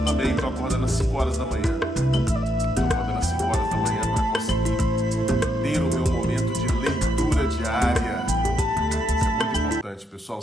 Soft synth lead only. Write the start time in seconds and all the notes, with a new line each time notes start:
Already playing: D5
2.28 E5
2.35 D5
2.42 E5
2.77 F#5
3.22 G5
3.53 A5
4.48 C5
7.33 E5
7.81 F#5
8.28 G5
8.59 A5
9.54 G5